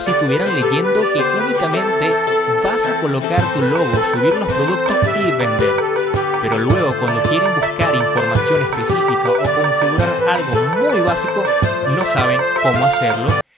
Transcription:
0.06 D3 B3 G4 B4 D5
0.28 B4
0.44 D3 B3 G4 B4 C5
0.62 D3 B3 G4 A4 B4
0.83 B4
0.99 B3 G4 B4 D5
1.17 D3 B3 G4 B4 C5
1.38 B4
1.55 D3 B3 G4 B4
1.73 E3 C4 E4 A4
2.10 E3 C4 E4 A4
2.27 E3 C4 E4 A4
2.65 C4 E4 A4
2.83 E3 C4 E4 A4
3.21 E3 C4 E4 A4
3.38 E3 C4 A4 B4 C5, bodhran
3.58 B4, bodhran
3.75 E3 C4 A4 B4 C5, bodhran
3.93 E3 C4 A4 B4, bodhran
4.13 B4, bodhran
4.31 C4 A4 B4 D5, bodhran
4.45 B4
4.49 E3 C4 A4 C5, bodhran
4.68 bodhran
4.86 E3 C4 A4 B4 D5, bodhran
5.02 D3 B3 G4 B4, bodhran
5.06 E5
5.23 bodhran
5.40 D3 B3 G4 B4 D5, bodhran
5.59 D3 B3 G4 B4, bodhran
5.78 A4, bodhran
5.96 B3 G4 B4, bodhran
6.06 A4
6.14 D3 B3 G4 B4, bodhran
6.34 bodhran
6.52 D3 B3 G4 B4, bodhran
6.68 D3 A3 F4 A4 D5, bodhran
6.89 C5, bodhran
7.07 D3 A3 F4 A4 D5, bodhran
7.24 D3 A3 F4 A4 D5, bodhran
7.46 bodhran
7.62 A3 F4 A4 E5, bodhran
7.80 D3 A3 F4 A4 D5, bodhran
8.01 bodhran
8.17 D3 A3 F4 A4 C5, bodhran
8.34 D3 B3 G4 B4, bodhran
8.55 bodhran
8.71 D3 B3 G4 A4 B4, bodhran
8.89 D3 B3 G4 B4, bodhran
9.08 bodhran
9.26 B3 G4 B4, bodhran
9.35 E5, bodhran
9.44 D3 B3 G4 B4 D5, bodhran
9.64 bodhran
9.81 D3 B3 G4 B4, bodhran
9.98 E3 C4 A4 B4 C5, bodhran
10.18 B4, bodhran
10.35 E3 C4 A4 B4 C5, bodhran
10.53 E3 C4 A4 B4, bodhran
10.73 B4, bodhran
10.89 A4 B4 D5, bodhran
10.94 C4
11.07 E3 C4 A4 C5, bodhran
11.28 bodhran
11.45 E3 C4 A4 B4 D5, bodhran
11.62 F3 A3 F4 C5, bodhran
11.82 D5, bodhran
12.00 F3 A3 F4 C5 E5, bodhran
12.18 F3 A3 F4 C5 D5, bodhran
12.39 C5, bodhran
12.55 A3 F4 C5 E5, bodhran
12.73 F3 A3 F4 C5 F5, bodhran
12.93 bodhran
13.10 F3 A3 F4 C5, bodhran
13.28 D3 B3 G4 B4 D5, bodhran

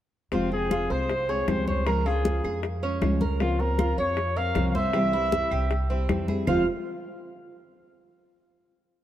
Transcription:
0.32 F1 C3 F3 G#3 C4 F4, high bongo, high conga
0.52 F3 G#3 C4 F4 G#4, high conga
0.71 F4, high bongo, high conga, claves
0.90 C2 G#3 C4 F4 C5, high conga
1.10 muted nylon-string guitar stroke, high bongo, high conga
1.29 G#3 C4 F4 G#4 C#5, high conga
1.48 C#2 C3 F3 G#3 C4 F4 C5, high bongo, low bongo, high conga, claves
1.67 G#3 C4 F4 C5 C#5, high conga
1.86 C#3 F3 G#3 C#4 F4 G#4 A#4, high bongo, high conga, claves
2.06 F3 G#3 C#4 F4 G#4, high bongo, high conga
2.25 high bongo, high conga
2.44 F2 G#3 C#4 F4 G#4, high bongo, high conga, claves
2.63 muted nylon-string guitar stroke, high bongo, high conga
2.83 G#3 C#4 F4, high conga
3.02 C#2 C#3 F3 G#3 C#4 F4, high bongo, low bongo, high conga, claves
3.21 G#3 C#4 F4 A#4, high bongo, high conga
3.40 C#3 F3 A#3 C4 F4, high bongo, high conga
3.59 F3 A#3 C4 F4 A#4, high conga
3.78 F4, high bongo, high conga, claves
3.97 F2 A#3 C4 F4 C#5, high conga
4.17 muted nylon-string guitar stroke, high bongo, high conga
4.36 A#3 C4 F4 A#4 F5, high conga
4.55 C2 C#3 F3 A#3 C4 F4, high bongo, low bongo, high conga, claves
4.68 F5
4.75 A#3 C4 F4 C5 E5, high conga
4.93 C3 E3 G3 C4 E4 G4, high bongo, high conga, claves
5.13 E3 G3 C4 E4, high bongo, high conga
5.32 high bongo, high conga
5.51 C2 G3 C4 E4 G4, high bongo, high conga, claves
5.71 muted nylon-string guitar stroke, high bongo, high conga
5.90 G3 C4 E4, high conga
6.09 F2 C3 E3 G3 C4 E4, high bongo, low bongo, high conga, claves
6.28 G3 C4 E4 G#4, high bongo, high conga
6.47 F1 F2 C3 F3 G#3 C4 F4 C5 F5, low bongo, low conga, claves

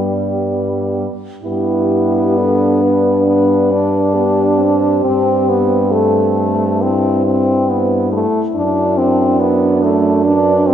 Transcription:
Already playing: G2 G3 B3 G4
1.44 G2 B3 E4 G4
2.37 D4 A4
2.82 B4
3.27 B3
3.72 D4
4.15 B3 G4
4.59 C4
5.05 G2 C4
5.49 B3
5.92 A3 A4
6.81 C4 E4
7.25 C4
7.69 B3 E4
8.12 A3
8.54 F#2 D4
8.98 C4
9.40 B3
9.83 A3
10.25 D4 B4
10.68 C4

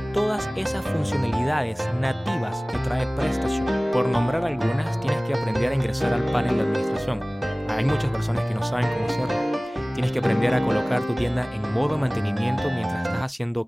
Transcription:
Already playing: C2 C3 G4
0.17 G4
0.38 D2 A2 C4 G4 D#5 G5
0.65 C5
0.85 D#2 G2 G3 C4 G4 D#5 G5
1.12 A#4
1.32 F2 A4
1.79 A2 C4 F4 C5 A5
2.05 C4
2.26 A#2 C4 F4 A4 C5 A5
2.52 A4
2.69 A#4
2.73 C2 C3 G4
2.99 C5
3.19 D#3 G3 C4 F4 G4 D#5 G5
3.45 C4 G4
3.66 D#3 G3 C4 D#4 G4 D#5 G5
3.93 G4
4.13 A#1 A#2 D4
4.60 A2 A#3 F4 D5 A#5
4.86 A#4
5.07 A#2 A#3 F4 C5 D5 A#5
5.34 A#4
5.54 C2 C3 C5
5.80 C4
6.00 D#3 G3 C4 G4 D#5 G5
6.27 C4
6.48 D#3 G3 C4 G4 D#5 G5
6.75 C5
6.94 G1 G2 D#5
7.21 G4
7.41 G1 D3 C4 G4 C5 D#5 G5
7.69 C5
7.88 A1 A2 C4 G4 D#5 G5
8.14 G4
8.35 A#1 A#2 D5
8.61 D4
8.82 D3 A#3 D4 F4 A#4 D5 A#5
9.08 D4 F4 A#4
9.29 D3 A#3 D4 F4 C5 D5 A#5
9.53 D4 F4 D5
9.76 C2 C3 G4
10.03 C4
10.22 D#3 G3 C4 G4 D#5 G5
10.49 C4
10.69 D#3 G3 C4 G4 C5 D#5 G5
10.96 C4 G4
11.17 C2 C3 C4
11.42 G4
11.64 A2 G4
11.90 G3
12.11 G2 G4 G5
12.37 C4 G#5
12.58 F2 C4 A5
12.84 A4 G5
13.05 G2 C5 F5

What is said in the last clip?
todas esas funcionalidades nativas que trae PrestaShop. Por nombrar algunas, tienes que aprender a ingresar al panel de administración. Hay muchas personas que no saben cómo hacerlo. Tienes que aprender a colocar tu tienda en modo mantenimiento mientras estás haciendo